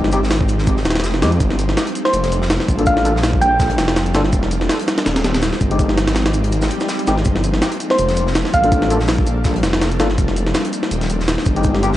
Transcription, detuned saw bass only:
Already playing: G1
0.22 G#1
0.85 D#1
1.04 F1
1.22 F2
1.40 G1
2.14 F1
2.69 A1
3.15 A#1
3.78 F1
4.15 G1
4.33 F1
5.06 D#1
5.61 G1
6.08 G#1
7.08 G#1
7.26 G1
7.99 F1
8.54 A1
9.00 A#1
9.63 F1
10.00 G1
10.18 F1
10.91 D#1
11.46 G1
11.93 G#1

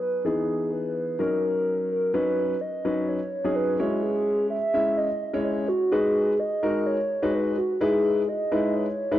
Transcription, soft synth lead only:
0.02 B4
0.25 G#4
0.72 B4
1.20 A#4
1.90 A#4
2.14 B4
2.61 D#5
3.08 C#5
3.56 B4
3.79 F#4
4.03 G#4
4.50 E5
4.97 D#5
5.44 C#5
5.68 F#4
5.92 G#4
6.39 D#5
6.86 C#5
7.34 B4
7.58 F#4
7.81 G#4
8.29 D#5
8.69 D#5
8.76 C#5

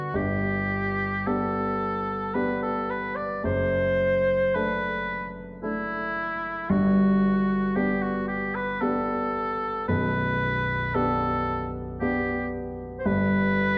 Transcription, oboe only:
Already playing: F#4
0.15 G4
1.27 A4
2.34 B4
2.62 A4
2.91 B4
3.16 D5
3.45 C5
4.54 B4
5.63 E4
6.69 F#4
7.75 G4
8.02 F#4
8.28 G4
8.55 B4
8.81 A4
9.88 B4
10.94 A4
12.00 G4
12.99 C5
13.05 B4

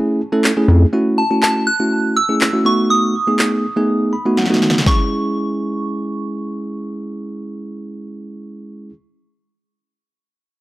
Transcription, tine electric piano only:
Already playing: A3 C#4 E4 G#4
0.32 A3 C#4 E4 A4
0.57 A3 C#4 E4 G#4
0.93 A3 C#4 E4 F#4
1.30 A3 C#4 E4 F#4
1.80 A3 C#4 E4 F#4
2.29 A3 C#4 E4 G#4
2.53 A3 C#4 E4 F#4
2.65 A3 B3 D#4 F#4
3.27 A3 B3 D#4 G#4
3.76 A3 B3 D#4 G#4
4.13 B5
4.26 A3 B3 D#4 F#4
4.37 F#5
4.50 A3 B3 D#4 F#4
4.84 G#3 C#4 E4
4.89 G#4

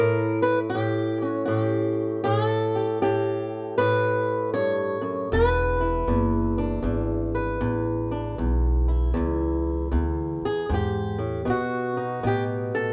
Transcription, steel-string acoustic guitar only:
Already playing: E4 A#4
0.00 A2
0.42 B4
0.70 G4
0.75 A2
1.22 C#4 F#4
1.45 A2 F#4
1.56 G4
2.24 A2 G#4
2.44 A4
2.75 G4
3.02 A2 G4
3.78 A2 B4
4.54 G2 C#5
5.01 F#2
5.32 E2 B4
5.80 E4
6.08 E2
6.58 D4
6.67 A4
6.83 E2
7.35 B4
7.61 E2
8.11 D4
8.38 E2
8.88 E4
9.14 E2
9.92 E2
10.45 G#4
10.69 G#2
10.74 G4
11.18 A2
11.45 B2
11.50 F#4
11.97 D#4
12.23 B2 G4
12.75 A4

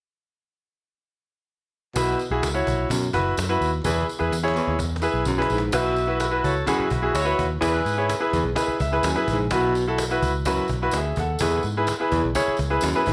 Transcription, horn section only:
5.74 F#4 B4 E5
6.21 E4 F#4 B4
6.44 F#4 A4 C#5
6.67 E4 F#4 B4
6.91 E4 F#4 B4
7.13 E4 F#4 C#5
7.61 E4 G#4 B4

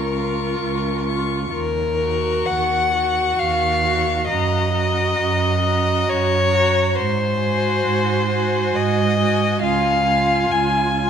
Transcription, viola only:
Already playing: F4
0.15 F4
1.08 F4
2.00 F#4
2.94 F#4
3.84 F#4
4.29 F#4
4.73 F#4
5.63 F#4
6.52 F#4
7.40 F#4
8.29 F#4
9.18 F#4
9.62 F4
10.06 F4
10.94 F4

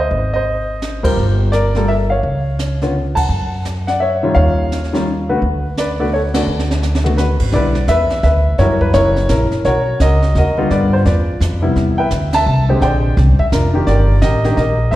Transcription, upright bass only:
0.11 G#1
1.17 G1
2.23 C#2
3.29 F#2
4.36 D#2
5.42 D2
6.47 D2
7.40 G#1
7.53 B1
7.88 E2
8.23 D2
8.58 F#2
8.94 F#1
9.29 A#1
9.51 muted upright bass stroke
9.65 B1
10.00 C#2
10.35 D#2
10.70 G2
11.05 E2
11.40 F2
11.76 E2
12.11 D2
12.46 C2
12.81 A#1
13.17 C2
13.39 muted upright bass stroke
13.52 F1
13.87 G1
14.22 A1
14.57 A#1
14.92 D2

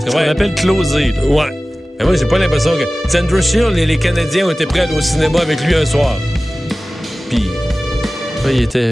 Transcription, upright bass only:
0.37 G1
1.04 G1
2.04 A1
3.04 B1
3.71 A1
4.70 A1
5.25 G1
5.71 A1
6.36 G1
7.37 A1
7.92 A1
8.37 B1

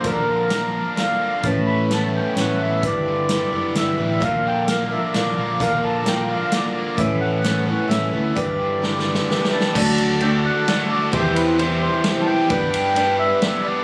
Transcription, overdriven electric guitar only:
Already playing: D3 A#3 D4
0.03 A#2
0.26 D3
0.50 A#3
0.72 D4
0.96 D3
1.19 A#3
1.44 A2
1.67 E3
1.90 B3
2.14 C#4
2.37 E3
2.59 B3
2.83 G2
3.06 D3
3.29 G3
3.52 B3
3.76 E3
3.98 G3
4.21 A#2
4.46 D3
4.68 A#3
4.91 D4
5.15 D3
5.38 A#3
5.61 A#2
5.83 D3
6.06 A#3
6.29 D4
6.52 D3
6.75 A#3
6.98 A2
7.21 E3
7.45 B3
7.67 C#4
7.91 E3
8.14 B3
8.36 G2
8.60 D3
8.83 G3
9.05 B3
9.30 E3
9.53 G3
9.73 D3 D4 F#4 A4
10.19 D3 D4 F#4 A4
10.89 D4 F#4 A4
11.12 E2 E3 G3 C4 G4 C5
11.58 E2 E3 G3 C4 G4 C5
12.27 G3 C4 G4 C5
12.48 G3 B3 D4 B4
12.94 G3 B3 D4 B4
13.63 B3 D4 B4

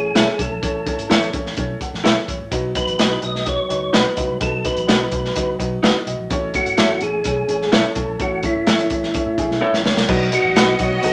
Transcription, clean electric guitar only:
0.15 E4 A4 C#5 E5
1.10 E4 A4 C#5 E5
2.04 E4 A4 C#5 E5
2.99 D#4 F#4 B4 D#5
3.93 D#4 F#4 B4 D#5
4.88 D#4 F#4 B4 D#5
5.83 D#4 F#4 B4 D#5
6.78 E4 A4 C#5 E5
7.72 E4 A4 C#5 E5
8.67 E4 A4 C#5 E5
9.61 E4 A4 C#5 E5
10.56 D#4 F#4 B4 D#5

